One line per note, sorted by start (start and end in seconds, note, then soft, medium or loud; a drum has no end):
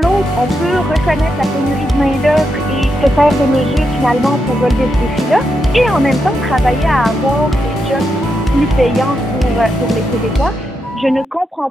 0.00 0.35 G1 loud
0.00 0.95 G2 medium
0.00 0.95 D3 loud
0.00 0.73 G3 medium
0.00 0.97 G3 loud
0.00 0.73 B3 medium
0.00 3.73 D4 medium
0.00 0.72 D4 loud
0.00 3.73 B4 medium
0.00 0.50 F#5 medium
0.00 7.49 F#5 medium
0.00 kick loud
0.00 open hi-hat medium
0.04 0.98 B3 medium
0.04 0.99 D4 loud
0.04 0.71 F#4 medium
0.26 open hi-hat medium
0.48 0.65 E2 medium
0.48 0.72 A5 medium
0.48 snare loud
0.48 open hi-hat medium
0.71 0.89 G1 medium
0.71 1.41 G3 medium
0.71 1.41 B3 medium
0.71 1.43 D4 medium
0.71 1.44 F#4 medium
0.71 0.93 B5 loud
0.71 open hi-hat soft
0.93 1.12 G1 medium
0.93 1.87 G2 medium
0.93 1.88 D3 medium
0.93 1.17 B5 loud
0.93 kick loud
0.93 open hi-hat medium
0.98 1.88 G3 medium
0.98 1.89 B3 medium
0.98 1.91 D4 medium
1.16 1.35 G1 medium
1.16 1.39 A5 medium
1.16 kick medium
1.16 open hi-hat soft
1.39 1.59 G2 medium
1.39 1.87 G3 medium
1.39 1.88 B3 medium
1.39 1.64 A5 medium
1.39 open hi-hat medium
1.44 1.90 D4 medium
1.44 1.91 F#4 medium
1.44 snare loud
1.62 1.82 G1 medium
1.62 1.87 G5 loud
1.62 open hi-hat medium
1.86 2.06 E2 loud
1.86 2.80 G2 loud
1.86 2.81 D3 loud
1.86 2.58 G3 medium
1.86 2.82 G3 loud
1.86 2.59 B3 loud
1.86 2.58 F#5 medium
1.86 kick loud
1.86 open hi-hat medium
1.90 2.82 B3 loud
1.90 2.59 D4 loud
1.90 2.84 D4 medium
1.90 2.58 F#4 loud
2.13 2.29 G1 medium
2.13 open hi-hat medium
2.35 2.52 G1 medium
2.35 snare loud
2.35 open hi-hat medium
2.59 2.75 G1 medium
2.59 3.27 G3 medium
2.59 3.29 B3 medium
2.59 3.30 D4 medium
2.59 3.31 F#4 medium
2.59 open hi-hat medium
2.81 2.99 G1 medium
2.81 3.75 G2 medium
2.81 3.74 D3 medium
2.81 3.76 G3 medium
2.81 3.76 B3 medium
2.81 3.79 D4 medium
2.81 kick loud
2.81 open hi-hat medium
3.06 3.23 G1 medium
3.06 kick medium
3.06 open hi-hat soft
3.29 3.46 G1 medium
3.29 3.75 G3 medium
3.29 3.75 B3 medium
3.29 3.78 D4 medium
3.29 3.78 F#4 medium
3.29 snare loud
3.29 open hi-hat medium
3.53 3.69 G1 medium
3.53 open hi-hat medium
3.76 4.09 D2 loud
3.76 4.69 D3 medium
3.76 4.49 D3 medium
3.76 4.48 F#3 medium
3.76 4.71 F#3 medium
3.76 4.48 A3 loud
3.76 4.72 A3 loud
3.76 7.49 D4 medium
3.76 4.47 D4 medium
3.76 4.73 D4 loud
3.76 4.47 E4 medium
3.76 7.49 A4 medium
3.76 5.63 E5 medium
3.76 4.26 F#5 loud
3.76 kick loud
3.76 open hi-hat medium
4.00 open hi-hat medium
4.23 4.39 B2 medium
4.23 4.51 A5 medium
4.23 snare loud
4.23 open hi-hat medium
4.46 4.63 D2 medium
4.46 5.16 D3 medium
4.46 5.17 F#3 medium
4.46 5.18 A3 medium
4.46 5.17 D4 medium
4.46 5.19 E4 medium
4.46 4.71 B5 loud
4.46 open hi-hat soft
4.69 4.87 D2 medium
4.69 5.62 D3 medium
4.69 5.63 F#3 medium
4.69 5.65 A3 medium
4.69 5.64 D4 medium
4.69 4.96 B5 loud
4.69 kick medium
4.69 open hi-hat medium
4.94 5.10 D2 medium
4.94 5.18 A5 medium
4.94 kick medium
4.94 open hi-hat medium
5.17 5.62 D3 medium
5.17 5.33 D3 medium
5.17 5.63 F#3 medium
5.17 5.64 A3 medium
5.17 5.64 D4 medium
5.17 5.65 E4 medium
5.17 5.45 A5 medium
5.17 snare loud
5.17 open hi-hat medium
5.41 5.57 D2 medium
5.41 5.67 F#5 medium
5.41 open hi-hat medium
5.63 5.80 B2 loud
5.63 6.33 D3 medium
5.63 6.56 D3 loud
5.63 6.33 F#3 medium
5.63 6.57 F#3 medium
5.63 6.36 A3 loud
5.63 6.59 A3 loud
5.63 6.34 D4 loud
5.63 6.58 D4 loud
5.63 6.34 E4 medium
5.63 7.51 D5 medium
5.63 6.36 E5 medium
5.63 kick loud
5.63 open hi-hat medium
5.88 6.04 D2 medium
5.88 open hi-hat medium
6.11 6.27 D2 medium
6.11 snare loud
6.11 open hi-hat medium
6.34 6.50 D2 medium
6.34 7.04 D3 medium
6.34 7.05 F#3 medium
6.34 7.06 A3 medium
6.34 7.04 D4 medium
6.34 7.07 E4 medium
6.34 open hi-hat medium
6.57 6.74 D2 medium
6.57 7.51 D3 medium
6.57 7.51 F#3 medium
6.57 7.54 A3 medium
6.57 7.52 D4 medium
6.57 kick medium
6.57 open hi-hat medium
6.82 6.98 D2 medium
6.82 kick medium
6.82 open hi-hat soft
7.05 7.21 D2 medium
7.05 7.51 D3 medium
7.05 7.52 F#3 medium
7.05 7.53 A3 medium
7.05 7.52 D4 medium
7.05 7.54 E4 medium
7.05 snare loud
7.05 open hi-hat medium
7.29 7.45 B1 medium
7.29 open hi-hat medium
7.51 7.85 A1 medium
7.51 8.46 A2 medium
7.51 8.25 A2 medium
7.51 8.46 E3 loud
7.51 8.25 E3 medium
7.51 8.48 G3 loud
7.51 8.24 G3 medium
7.51 10.31 C#4 medium
7.51 8.48 C#4 loud
7.51 8.24 C#4 medium
7.51 8.23 E4 loud
7.51 10.32 A4 medium
7.51 10.32 E5 medium
7.51 10.32 G5 medium
7.51 7.99 G5 medium
7.51 kick loud
7.51 open hi-hat medium
7.55 8.49 E4 loud
7.76 open hi-hat medium
7.98 8.15 G2 medium
7.98 8.24 A5 loud
7.98 snare loud
7.98 open hi-hat medium
8.22 8.40 A1 medium
8.22 8.93 A2 medium
8.22 8.93 E3 medium
8.22 8.93 G3 medium
8.22 8.93 C#4 medium
8.22 8.92 E4 medium
8.22 8.45 B5 medium
8.22 open hi-hat medium
8.46 8.63 A1 medium
8.46 9.39 A2 medium
8.46 9.40 E3 medium
8.46 9.40 G3 medium
8.46 9.41 C#4 medium
8.46 9.41 E4 loud
8.46 8.72 B5 loud
8.46 kick loud
8.46 open hi-hat medium
8.70 8.87 A1 medium
8.70 8.95 A5 medium
8.70 kick medium
8.70 open hi-hat soft
8.93 9.10 A2 medium
8.93 9.40 A2 medium
8.93 9.40 E3 medium
8.93 9.40 G3 medium
8.93 9.41 C#4 medium
8.93 9.41 E4 medium
8.93 9.19 G5 medium
8.93 snare loud
8.93 open hi-hat medium
9.17 9.34 A1 medium
9.17 9.40 F#5 medium
9.17 open hi-hat medium
9.40 9.57 G2 loud
9.40 10.33 A2 medium
9.40 10.10 A2 medium
9.40 10.34 E3 medium
9.40 10.11 E3 medium
9.40 10.34 G3 loud
9.40 10.11 G3 medium
9.40 10.35 C#4 loud
9.40 10.11 C#4 loud
9.40 10.11 E4 medium
9.40 10.07 E5 medium
9.40 kick loud
9.40 open hi-hat medium
9.44 10.35 E4 medium
9.65 9.81 A1 medium
9.65 open hi-hat medium
9.89 10.05 A1 medium
9.89 snare loud
9.89 open hi-hat medium
10.12 10.28 A1 medium
10.12 10.35 A2 medium
10.12 10.35 E3 medium
10.12 10.35 G3 medium
10.12 10.35 C#4 medium
10.12 10.34 E4 medium
10.12 open hi-hat medium
10.35 kick medium
10.35 crash medium
10.84 11.08 B5 loud
11.06 11.25 A5 medium